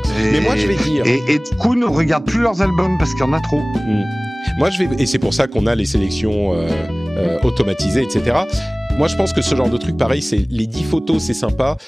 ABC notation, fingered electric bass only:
X:1
M:4/4
L:1/16
Q:1/4=81
K:Emix
V:1 name="Fingered electric bass" clef=bass
B,,,4- B,,, B,,2 z F,, z A,,, z B,,, z ^D,,2 | A,,,4- A,,, A,,2 z E,, z =G,,, z A,,, z C,,2 | E,,,4- E,,, E,,2 z B,,, z D,, z E,,, z G,,,2 | E,,,4- E,,, E,,2 z B,,, z D,, z E,,, z G,,,2 |]